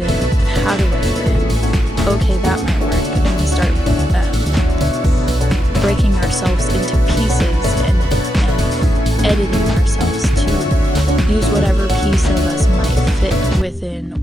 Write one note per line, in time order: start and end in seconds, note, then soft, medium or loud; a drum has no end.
0.00 5.05 F#4 medium
0.00 1.23 B4 medium
0.00 5.05 B4 medium
0.00 5.04 E5 medium
0.00 1.23 A5 medium
0.00 1.26 A5 medium
0.00 1.23 B5 medium
0.00 1.23 C#6 medium
0.00 1.23 E6 medium
0.08 0.18 F#1 loud
0.08 0.22 B2 medium
0.08 0.22 D4 medium
0.08 0.22 A4 medium
0.08 0.22 C#5 medium
0.08 0.22 E5 loud
0.08 open hi-hat loud
0.08 tambourine medium
0.20 0.29 B1 medium
0.20 tambourine soft
0.20 cabasa medium
0.32 kick loud
0.32 tambourine medium
0.32 cabasa medium
0.45 snare medium
0.45 tambourine soft
0.45 cabasa soft
0.55 0.65 F#1 loud
0.55 0.70 B2 medium
0.55 0.70 D4 medium
0.55 0.70 A4 medium
0.55 0.70 C#5 medium
0.55 0.70 F#5 loud
0.55 open hi-hat loud
0.55 tambourine medium
0.68 tambourine soft
0.68 cabasa medium
0.79 kick loud
0.79 snare loud
0.79 tambourine medium
0.79 cabasa medium
0.92 1.24 B2 medium
0.92 1.24 D4 medium
0.92 1.24 A4 medium
0.92 1.24 C#5 medium
0.92 1.24 E5 loud
0.92 tambourine soft
0.92 cabasa soft
1.03 1.12 F#1 medium
1.03 open hi-hat loud
1.03 tambourine medium
1.15 tambourine soft
1.15 cabasa medium
1.26 1.36 A1 loud
1.26 1.48 A2 medium
1.26 1.48 C#4 medium
1.26 1.48 G#4 medium
1.26 1.48 A4 medium
1.26 2.90 A4 medium
1.26 1.48 E5 loud
1.26 2.90 G#5 medium
1.26 5.01 C#6 medium
1.26 kick loud
1.26 tambourine medium
1.26 cabasa medium
1.39 cabasa soft
1.50 1.93 A1 medium
1.50 open hi-hat loud
1.50 tambourine medium
1.61 1.75 A2 medium
1.61 1.75 C#4 medium
1.61 1.75 G#4 medium
1.61 1.75 A4 medium
1.61 1.75 F#5 medium
1.61 5.04 G#5 medium
1.61 closed hi-hat soft
1.61 cabasa medium
1.73 kick loud
1.73 snare loud
1.73 tambourine soft
1.73 tambourine medium
1.73 cabasa medium
1.86 cabasa soft
1.97 2.07 E1 loud
1.97 2.11 A2 medium
1.97 2.11 C#4 medium
1.97 2.11 G#4 medium
1.97 2.11 A4 medium
1.97 2.11 E5 loud
1.97 open hi-hat loud
1.97 tambourine medium
2.10 2.18 A1 medium
2.10 closed hi-hat soft
2.10 tambourine soft
2.10 cabasa medium
2.21 kick loud
2.21 tambourine medium
2.21 tambourine soft
2.21 cabasa medium
2.33 tambourine soft
2.33 cabasa soft
2.44 2.54 E2 medium
2.44 2.59 A2 medium
2.44 2.59 C#4 medium
2.44 2.59 G#4 medium
2.44 2.59 A4 medium
2.44 2.59 F#5 loud
2.44 open hi-hat loud
2.44 tambourine medium
2.57 tambourine soft
2.57 cabasa medium
2.68 kick loud
2.68 snare loud
2.68 tambourine medium
2.68 cabasa medium
2.81 3.13 D3 medium
2.81 3.13 D4 medium
2.81 3.13 F#4 medium
2.81 3.13 C#5 medium
2.81 3.13 E5 loud
2.81 closed hi-hat soft
2.81 tambourine soft
2.81 cabasa soft
2.92 3.01 D1 medium
2.92 5.02 D5 medium
2.92 5.02 E6 medium
2.92 5.02 F#6 medium
2.92 open hi-hat loud
2.92 tambourine medium
3.04 cabasa medium
3.15 3.25 D2 loud
3.15 3.37 D3 loud
3.15 3.37 D4 medium
3.15 3.37 F#4 medium
3.15 3.37 C#5 medium
3.15 3.37 E5 loud
3.15 kick loud
3.15 open hi-hat medium
3.15 tambourine soft
3.15 cabasa medium
3.28 snare soft
3.28 tambourine soft
3.28 cabasa soft
3.38 3.82 D2 medium
3.38 snare medium
3.38 open hi-hat loud
3.38 tambourine medium
3.51 3.64 D3 medium
3.51 3.64 D4 medium
3.51 3.64 F#4 medium
3.51 3.64 C#5 medium
3.51 3.64 F#5 medium
3.51 snare medium
3.51 tambourine soft
3.51 cabasa medium
3.62 kick loud
3.62 snare loud
3.62 tambourine medium
3.62 tambourine soft
3.62 cabasa medium
3.75 open hi-hat medium
3.75 tambourine soft
3.75 cabasa soft
3.86 3.96 A1 loud
3.86 4.00 D3 medium
3.86 4.00 D4 medium
3.86 4.00 F#4 medium
3.86 4.00 C#5 medium
3.86 4.00 E5 loud
3.86 open hi-hat loud
3.86 tambourine medium
3.99 4.07 D2 medium
3.99 tambourine soft
3.99 cabasa medium
4.10 kick loud
4.10 tambourine medium
4.10 tambourine soft
4.10 cabasa medium
4.22 snare medium
4.22 tambourine soft
4.22 cabasa soft
4.33 4.43 A1 medium
4.33 snare medium
4.33 open hi-hat loud
4.33 tambourine medium
4.40 snare medium
4.40 tambourine medium
4.46 4.76 D2 loud
4.46 snare medium
4.46 tambourine medium
4.46 tambourine soft
4.46 cabasa medium
4.51 snare medium
4.51 tambourine medium
4.57 4.78 D3 loud
4.57 4.78 D4 medium
4.57 4.78 F#4 medium
4.57 4.78 C#5 medium
4.57 4.78 E5 loud
4.57 kick loud
4.57 snare loud
4.57 tambourine medium
4.57 tambourine soft
4.57 cabasa medium
4.70 tambourine soft
4.70 cabasa soft
4.81 4.90 D2 medium
4.81 5.01 B2 medium
4.81 5.01 D4 medium
4.81 5.01 F#4 medium
4.81 5.01 C#5 medium
4.81 5.01 E5 loud
4.81 open hi-hat loud
4.81 tambourine medium
4.93 tambourine soft
4.93 cabasa medium
5.04 5.14 B1 loud
5.04 5.26 B2 medium
5.04 5.26 D4 medium
5.04 5.26 A4 medium
5.04 8.79 B4 medium
5.04 5.26 C#5 medium
5.04 5.26 E5 loud
5.04 8.79 A5 medium
5.04 8.79 B5 medium
5.04 13.62 C#6 medium
5.04 6.91 E6 medium
5.04 kick loud
5.04 tambourine medium
5.04 tambourine loud
5.04 crash loud
5.04 cabasa medium
5.17 cabasa soft
5.28 5.71 B1 medium
5.28 open hi-hat loud
5.28 tambourine medium
5.41 5.53 B2 medium
5.41 5.53 D4 medium
5.41 5.53 A4 medium
5.41 5.53 C#5 medium
5.41 5.53 F#5 medium
5.41 closed hi-hat soft
5.41 tambourine soft
5.41 cabasa medium
5.51 kick loud
5.51 snare loud
5.51 tambourine loud
5.51 tambourine medium
5.51 cabasa medium
5.64 cabasa soft
5.75 5.85 F#1 loud
5.75 5.89 B2 medium
5.75 5.89 D4 medium
5.75 5.89 A4 medium
5.75 5.89 C#5 medium
5.75 5.89 E5 loud
5.75 snare medium
5.75 open hi-hat loud
5.75 tambourine medium
5.88 5.96 B1 medium
5.88 closed hi-hat soft
5.88 tambourine soft
5.88 cabasa medium
5.99 kick loud
5.99 tambourine soft
5.99 tambourine medium
5.99 cabasa medium
6.12 tambourine soft
6.12 cabasa soft
6.22 6.32 F#1 loud
6.22 6.37 B2 medium
6.22 6.36 D4 medium
6.22 6.37 A4 medium
6.22 6.36 C#5 medium
6.22 6.37 F#5 loud
6.22 open hi-hat loud
6.22 tambourine medium
6.35 tambourine soft
6.35 cabasa medium
6.46 kick loud
6.46 snare loud
6.46 tambourine medium
6.46 cabasa medium
6.58 6.91 B2 medium
6.58 6.91 D4 medium
6.58 6.91 A4 medium
6.58 6.91 C#5 medium
6.58 6.91 E5 loud
6.58 closed hi-hat soft
6.58 tambourine soft
6.58 cabasa soft
6.69 6.79 F#1 medium
6.69 open hi-hat loud
6.69 tambourine medium
6.70 tambourine medium
6.83 tambourine soft
6.83 cabasa medium
6.93 7.03 B1 loud
6.93 7.15 B2 loud
6.93 7.15 D4 medium
6.93 7.15 A4 medium
6.93 7.15 C#5 medium
6.93 7.15 E5 loud
6.93 8.80 F#6 medium
6.93 kick loud
6.93 open hi-hat medium
6.93 tambourine soft
6.93 cabasa medium
7.06 snare soft
7.06 cabasa soft
7.17 7.60 B1 medium
7.17 snare soft
7.17 open hi-hat loud
7.17 tambourine medium
7.30 7.42 B2 medium
7.30 7.42 D4 medium
7.30 7.42 A4 medium
7.30 7.42 C#5 medium
7.30 7.42 F#5 medium
7.30 snare medium
7.30 tambourine soft
7.30 cabasa medium
7.40 kick loud
7.40 snare loud
7.40 tambourine medium
7.40 cabasa medium
7.53 cabasa soft
7.64 7.74 F#1 loud
7.64 7.78 B2 medium
7.64 7.78 D4 medium
7.64 7.78 A4 medium
7.64 7.78 C#5 medium
7.64 7.78 E5 loud
7.64 open hi-hat loud
7.64 tambourine medium
7.77 7.85 B1 medium
7.77 tambourine soft
7.77 cabasa medium
7.88 kick loud
7.88 tambourine medium
7.88 tambourine soft
7.88 cabasa medium
8.01 snare medium
8.01 tambourine soft
8.01 cabasa soft
8.11 8.21 F#1 loud
8.11 8.25 B2 loud
8.11 8.25 D4 medium
8.11 8.25 A4 medium
8.11 8.25 C#5 medium
8.11 8.25 F#5 loud
8.11 snare loud
8.11 open hi-hat loud
8.11 tambourine medium
8.11 tambourine loud
8.24 closed hi-hat soft
8.24 cabasa medium
8.35 kick loud
8.35 snare loud
8.35 tambourine soft
8.35 tambourine medium
8.35 cabasa medium
8.48 8.80 B2 medium
8.48 8.80 D4 medium
8.48 8.80 A4 medium
8.48 8.80 C#5 medium
8.48 8.80 E5 loud
8.48 snare loud
8.48 tambourine medium
8.48 tambourine soft
8.48 cabasa soft
8.58 8.68 F#1 medium
8.58 closed hi-hat soft
8.58 open hi-hat loud
8.58 tambourine medium
8.71 tambourine soft
8.71 tambourine medium
8.71 cabasa medium
8.82 8.92 A1 loud
8.82 9.04 A2 medium
8.82 9.04 C#4 medium
8.82 9.04 G#4 medium
8.82 10.46 A4 medium
8.82 9.04 A4 medium
8.82 9.04 E5 loud
8.82 10.46 G#5 medium
8.82 kick loud
8.82 tambourine soft
8.82 tambourine loud
8.82 cabasa medium
8.95 cabasa soft
9.06 9.49 A1 medium
9.06 open hi-hat loud
9.06 tambourine medium
9.19 9.31 A2 medium
9.19 9.31 C#4 medium
9.19 9.31 G#4 medium
9.19 9.31 A4 medium
9.19 9.31 F#5 medium
9.19 closed hi-hat soft
9.19 tambourine soft
9.19 cabasa medium
9.29 kick loud
9.29 snare loud
9.29 tambourine medium
9.29 cabasa medium
9.42 cabasa soft
9.53 9.63 E1 loud
9.53 9.67 A2 medium
9.53 9.67 C#4 medium
9.53 9.67 G#4 medium
9.53 9.67 A4 medium
9.53 9.67 E5 loud
9.53 snare medium
9.53 open hi-hat loud
9.53 tambourine medium
9.53 tambourine loud
9.66 9.74 A1 medium
9.66 closed hi-hat soft
9.66 tambourine soft
9.66 cabasa medium
9.76 kick loud
9.76 tambourine medium
9.76 cabasa medium
9.90 tambourine soft
9.90 cabasa soft
10.00 10.10 E2 medium
10.00 10.14 A2 loud
10.00 10.14 C#4 medium
10.00 10.14 G#4 medium
10.00 10.14 A4 medium
10.00 10.14 F#5 loud
10.00 open hi-hat loud
10.00 tambourine medium
10.00 tambourine loud
10.13 cabasa medium
10.24 kick loud
10.24 snare loud
10.24 tambourine medium
10.24 cabasa medium
10.37 10.69 D3 medium
10.37 10.69 D4 medium
10.37 10.69 F#4 medium
10.37 10.69 C#5 medium
10.37 10.69 E5 loud
10.37 closed hi-hat soft
10.37 tambourine soft
10.37 cabasa soft
10.48 10.57 D1 medium
10.48 12.58 C#5 medium
10.48 13.62 E6 medium
10.48 12.58 F#6 medium
10.48 open hi-hat loud
10.48 tambourine loud
10.48 tambourine medium
10.60 tambourine soft
10.60 cabasa medium
10.70 10.81 D2 loud
10.70 10.93 D3 medium
10.70 10.93 D4 medium
10.70 10.93 F#4 medium
10.70 10.93 C#5 medium
10.70 10.93 E5 loud
10.70 kick loud
10.70 open hi-hat medium
10.70 tambourine medium
10.70 cabasa medium
10.84 snare soft
10.84 cabasa soft
10.95 11.38 D2 medium
10.95 snare soft
10.95 open hi-hat loud
10.95 tambourine medium
11.07 11.20 D3 medium
11.07 11.20 D4 medium
11.07 11.20 F#4 medium
11.07 11.20 C#5 medium
11.07 11.20 F#5 loud
11.07 snare medium
11.07 tambourine soft
11.07 cabasa medium
11.18 kick loud
11.18 snare loud
11.18 tambourine soft
11.18 tambourine medium
11.18 cabasa medium
11.32 cabasa soft
11.42 11.52 A1 loud
11.42 11.56 D3 medium
11.42 11.56 D4 medium
11.42 11.56 F#4 medium
11.42 11.56 C#5 medium
11.42 11.56 E5 loud
11.42 open hi-hat loud
11.42 tambourine medium
11.55 11.63 D2 medium
11.55 tambourine soft
11.55 cabasa medium
11.65 kick loud
11.65 tambourine medium
11.65 cabasa medium
11.78 snare medium
11.78 tambourine soft
11.78 cabasa soft
11.89 11.99 A1 medium
11.89 12.03 D3 loud
11.89 12.03 D4 medium
11.89 12.03 F#4 medium
11.89 12.03 C#5 medium
11.89 12.03 F#5 loud
11.89 open hi-hat loud
11.89 tambourine loud
11.89 tambourine medium
12.01 12.32 D2 medium
12.01 tambourine soft
12.01 cabasa medium
12.13 kick loud
12.13 snare loud
12.13 tambourine medium
12.13 cabasa medium
12.25 12.58 D3 medium
12.25 12.58 D4 medium
12.25 12.58 F#4 medium
12.25 12.58 C#5 medium
12.25 12.58 E5 loud
12.25 tambourine soft
12.25 cabasa soft
12.37 12.46 D2 medium
12.37 open hi-hat loud
12.37 tambourine loud
12.37 tambourine medium
12.50 tambourine soft
12.50 cabasa medium
12.59 12.70 B1 loud
12.59 12.82 B2 loud
12.59 12.82 D4 medium
12.59 12.82 A4 medium
12.59 13.62 B4 medium
12.59 12.82 C#5 medium
12.59 12.82 E5 loud
12.59 13.62 A5 medium
12.59 13.62 B5 medium
12.59 kick loud
12.59 tambourine medium
12.59 cabasa medium
12.73 cabasa soft
12.84 13.27 B1 medium
12.84 open hi-hat loud
12.84 tambourine medium
12.96 13.09 B2 medium
12.96 13.09 D4 medium
12.96 13.09 A4 medium
12.96 13.09 C#5 medium
12.96 13.09 F#5 medium
12.96 closed hi-hat soft
12.96 tambourine soft
12.96 cabasa medium
13.07 kick loud
13.07 snare loud
13.07 tambourine soft
13.07 tambourine loud
13.07 cabasa medium
13.20 cabasa soft
13.31 13.41 F#1 loud
13.31 13.45 B2 medium
13.31 13.45 D4 medium
13.31 13.45 A4 medium
13.31 13.45 C#5 medium
13.31 13.45 E5 loud
13.31 snare medium
13.31 open hi-hat loud
13.31 tambourine medium
13.44 13.52 B1 medium
13.44 closed hi-hat soft
13.44 tambourine soft
13.44 cabasa medium
13.55 kick loud
13.55 tambourine soft
13.55 tambourine medium
13.55 cabasa medium